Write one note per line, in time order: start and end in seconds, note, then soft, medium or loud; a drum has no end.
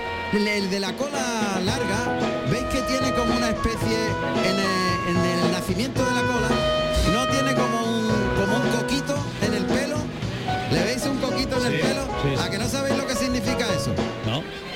0.00 0.30 A#3 medium
0.00 0.31 F#4 medium
0.00 1.11 A#4 loud
0.00 0.31 E5 medium
0.05 0.19 F#4 medium
0.05 0.19 A#4 medium
0.05 0.20 E5 medium
0.60 snare soft
0.87 snare medium
1.01 snare medium
1.12 1.52 A#3 medium
1.12 1.26 F#4 medium
1.12 1.52 F#4 medium
1.12 1.27 A#4 medium
1.12 1.52 E5 medium
1.12 1.27 E5 medium
1.12 snare medium
1.41 snare medium
1.54 snare medium
1.66 1.99 E1 loud
1.66 2.43 E3 medium
1.66 10.18 E3 medium
1.66 5.91 G#3 medium
1.66 1.96 B3 medium
1.66 3.80 B3 medium
1.66 1.96 E4 medium
1.66 5.92 E4 medium
1.66 1.96 G#4 medium
1.66 2.17 B4 loud
1.66 1.96 D#5 medium
1.66 kick loud
1.66 crash loud
1.66 tambourine medium
1.81 snare soft
1.81 closed hi-hat soft
1.94 kick medium
1.94 closed hi-hat medium
1.94 tambourine soft
2.06 2.39 F#1 medium
2.06 2.75 B3 medium
2.06 2.75 E4 medium
2.06 2.75 G#4 medium
2.06 2.75 F#5 medium
2.20 2.34 E4 medium
2.20 2.35 G#4 medium
2.20 2.46 D#5 medium
2.20 2.35 D#5 medium
2.20 snare loud
2.20 closed hi-hat medium
2.20 tambourine medium
2.47 2.73 G#1 medium
2.47 3.58 D#5 loud
2.47 closed hi-hat medium
2.47 tambourine medium
2.73 2.95 E1 medium
2.73 closed hi-hat medium
2.73 tambourine medium
3.01 3.43 F#1 medium
3.01 3.59 B3 medium
3.01 3.60 E4 medium
3.01 3.60 G#4 medium
3.01 3.60 D#5 medium
3.01 kick medium
3.01 closed hi-hat medium
3.01 tambourine medium
3.15 snare soft
3.27 3.41 E4 medium
3.27 3.41 G#4 medium
3.27 3.42 D#5 loud
3.27 snare loud
3.27 closed hi-hat medium
3.27 tambourine loud
3.54 3.75 D#1 medium
3.54 3.77 C#5 medium
3.54 open hi-hat medium
3.54 tambourine medium
3.69 snare soft
3.76 3.84 A#4 medium
3.81 4.13 E1 loud
3.81 4.58 E3 medium
3.81 4.11 B3 medium
3.81 4.11 E4 medium
3.81 4.11 G#4 medium
3.81 4.35 B4 loud
3.81 4.11 D#5 medium
3.81 kick loud
3.81 closed hi-hat loud
3.81 tambourine medium
4.08 kick loud
4.08 closed hi-hat medium
4.08 tambourine medium
4.21 4.53 F#1 loud
4.21 4.90 B3 medium
4.21 4.90 E4 medium
4.21 4.90 G#4 medium
4.21 4.90 C#5 medium
4.35 4.48 E4 medium
4.35 4.49 G#4 medium
4.35 4.49 D#5 medium
4.35 4.66 E5 loud
4.35 snare loud
4.35 closed hi-hat medium
4.35 tambourine medium
4.60 4.83 G#1 medium
4.60 closed hi-hat medium
4.60 tambourine medium
4.65 5.70 C#5 loud
4.88 5.09 E1 medium
4.88 kick medium
4.88 closed hi-hat medium
4.88 tambourine medium
5.15 5.36 B1 medium
5.15 5.73 B3 medium
5.15 5.73 E4 medium
5.15 5.73 G#4 medium
5.15 5.74 E5 medium
5.15 kick loud
5.15 closed hi-hat medium
5.15 tambourine medium
5.29 snare soft
5.29 closed hi-hat soft
5.41 5.63 A1 medium
5.41 5.55 E4 medium
5.41 5.56 G#4 medium
5.41 5.56 D#5 medium
5.41 snare loud
5.41 closed hi-hat loud
5.41 tambourine loud
5.68 5.90 A#1 medium
5.68 kick medium
5.68 closed hi-hat medium
5.68 tambourine medium
5.84 snare soft
5.94 6.27 B1 loud
5.94 6.72 B2 medium
5.94 10.18 B3 medium
5.94 6.25 B3 medium
5.94 8.06 F#4 medium
5.94 6.25 F#4 medium
5.94 6.25 A#4 medium
5.94 6.46 B4 loud
5.94 6.25 D#5 medium
5.94 kick loud
5.94 closed hi-hat medium
5.94 tambourine medium
6.09 snare soft
6.09 closed hi-hat soft
6.22 kick loud
6.22 closed hi-hat medium
6.22 tambourine soft
6.36 6.67 C#2 medium
6.36 7.04 B3 medium
6.36 7.03 F#4 medium
6.36 7.04 A#4 medium
6.36 7.04 D#5 medium
6.49 6.63 F#4 medium
6.49 6.63 A#4 loud
6.49 6.99 D#5 loud
6.49 6.63 D#5 loud
6.49 snare loud
6.49 closed hi-hat medium
6.49 tambourine medium
6.75 6.97 D#2 medium
6.75 closed hi-hat medium
6.75 tambourine medium
7.03 7.24 B1 medium
7.03 7.59 D#5 loud
7.03 closed hi-hat medium
7.03 tambourine loud
7.28 7.71 C#2 loud
7.28 7.87 B3 medium
7.28 7.87 F#4 medium
7.28 7.87 A#4 medium
7.28 7.87 D#5 medium
7.28 kick medium
7.28 closed hi-hat medium
7.28 tambourine medium
7.44 snare soft
7.55 7.69 F#4 medium
7.55 7.69 A#4 medium
7.55 7.83 C#5 loud
7.55 7.70 D#5 medium
7.55 snare loud
7.55 closed hi-hat medium
7.55 tambourine loud
7.83 8.03 A#1 medium
7.83 9.66 B4 medium
7.83 closed hi-hat medium
7.83 tambourine medium
7.98 snare soft
8.08 8.41 B1 loud
8.08 8.85 B2 medium
8.08 8.47 B3 medium
8.08 8.38 B3 medium
8.08 8.47 D#4 medium
8.08 8.38 F#4 medium
8.08 8.47 F#4 loud
8.08 10.21 G#4 medium
8.08 8.38 A#4 medium
8.08 8.38 C#5 medium
8.08 kick loud
8.08 closed hi-hat medium
8.08 tambourine medium
8.23 snare soft
8.36 kick loud
8.36 closed hi-hat medium
8.36 tambourine medium
8.48 8.81 C#2 loud
8.48 9.17 B3 loud
8.48 9.17 F#4 medium
8.48 8.55 B4 medium
8.48 9.17 A#5 medium
8.55 9.20 C#5 loud
8.62 8.76 F#4 medium
8.62 8.76 A#4 loud
8.62 8.77 D#5 medium
8.62 snare loud
8.62 closed hi-hat medium
8.62 tambourine loud
8.88 9.11 D#2 medium
8.88 closed hi-hat medium
8.88 tambourine medium
9.15 9.37 B1 medium
9.15 kick medium
9.15 closed hi-hat medium
9.15 tambourine medium
9.42 9.84 F#2 medium
9.42 10.01 B3 loud
9.42 10.01 F#4 medium
9.42 10.01 A#4 medium
9.42 10.01 D#5 loud
9.42 kick medium
9.42 closed hi-hat medium
9.42 tambourine medium
9.56 snare soft
9.68 9.83 F#4 medium
9.68 9.83 A#4 medium
9.68 9.83 D#5 medium
9.68 snare loud
9.68 closed hi-hat medium
9.68 tambourine loud
9.95 10.17 D#2 medium
9.95 kick medium
9.95 closed hi-hat medium
9.95 tambourine medium
10.10 snare soft
10.22 10.54 B1 loud
10.22 12.35 D#3 medium
10.22 12.36 G#3 medium
10.22 12.35 B3 medium
10.22 14.30 F#4 medium
10.22 kick loud
10.22 closed hi-hat medium
10.22 tambourine medium
10.36 snare soft
10.36 closed hi-hat soft
10.48 11.04 F#5 medium
10.48 kick medium
10.48 closed hi-hat medium
10.48 tambourine soft
10.63 10.73 G#1 loud
10.75 10.97 A#1 medium
10.75 10.89 F#4 medium
10.75 10.90 G#4 medium
10.75 10.90 D#5 medium
10.75 snare loud
10.75 closed hi-hat medium
10.75 tambourine medium
11.02 11.24 B1 medium
11.02 11.79 G#3 medium
11.02 11.79 C#4 medium
11.02 11.79 D#4 medium
11.02 11.27 D#5 medium
11.02 closed hi-hat medium
11.02 tambourine soft
11.28 11.51 B2 medium
11.28 11.38 B3 medium
11.28 11.38 D#4 medium
11.28 11.38 F#4 loud
11.28 11.56 C#5 medium
11.28 closed hi-hat medium
11.28 tambourine medium
11.54 11.77 F#1 medium
11.54 11.68 B3 medium
11.54 11.68 D#4 medium
11.54 11.68 F#4 medium
11.54 11.80 B4 loud
11.54 kick medium
11.54 closed hi-hat medium
11.54 tambourine medium
11.70 closed hi-hat soft
11.81 12.04 E1 medium
11.81 11.95 B3 medium
11.81 11.95 D#4 medium
11.81 11.96 F#4 medium
11.81 11.95 F#4 medium
11.81 11.97 G#4 medium
11.81 12.07 C#5 medium
11.81 11.97 D#5 medium
11.81 snare loud
11.81 closed hi-hat medium
11.81 tambourine loud
12.08 12.31 F1 medium
12.08 12.28 B3 loud
12.08 12.28 D#4 loud
12.08 12.28 F#4 loud
12.08 12.30 G#4 medium
12.08 closed hi-hat medium
12.08 tambourine medium
12.29 12.36 C#5 medium
12.35 12.68 F#1 loud
12.35 14.30 E3 medium
12.35 14.30 G#3 medium
12.35 14.30 A#3 soft
12.35 14.30 A#3 medium
12.35 14.30 C#4 medium
12.35 14.30 E4 medium
12.35 12.61 A#4 medium
12.35 kick loud
12.35 closed hi-hat medium
12.35 tambourine medium
12.62 kick loud
12.62 closed hi-hat medium
12.62 tambourine soft
12.77 12.98 G#1 medium
12.90 13.04 F#4 medium
12.90 13.04 A#4 medium
12.90 13.04 C#5 loud
12.90 13.05 E5 loud
12.90 snare loud
12.90 closed hi-hat medium
12.90 tambourine medium
13.03 13.15 D#5 loud
13.15 13.27 G#1 medium
13.15 13.57 C#5 loud
13.15 closed hi-hat medium
13.15 tambourine medium
13.30 13.40 F#1 loud
13.43 13.72 F#2 medium
13.43 13.54 A#3 loud
13.43 13.53 C#4 loud
13.43 13.53 E4 loud
13.43 kick medium
13.43 closed hi-hat medium
13.43 tambourine medium
13.55 13.68 A#4 medium
13.69 13.91 C#2 medium
13.69 13.82 A#3 medium
13.69 13.82 C#4 medium
13.69 13.82 E4 medium
13.69 14.30 C#5 loud
13.69 kick medium
13.69 closed hi-hat medium
13.69 tambourine medium
13.84 snare soft
13.84 closed hi-hat soft
13.97 14.18 A#1 medium
13.97 14.09 A#3 medium
13.97 14.09 C#4 medium
13.97 14.09 E4 medium
13.97 14.11 F#4 medium
13.97 14.11 A#4 medium
13.97 14.11 E5 medium
13.97 snare loud
13.97 closed hi-hat medium
13.97 tambourine loud
14.23 14.30 G1 medium
14.23 14.30 A#3 medium
14.23 14.30 C#4 loud
14.23 14.30 E4 loud
14.23 kick medium
14.23 closed hi-hat medium
14.23 tambourine medium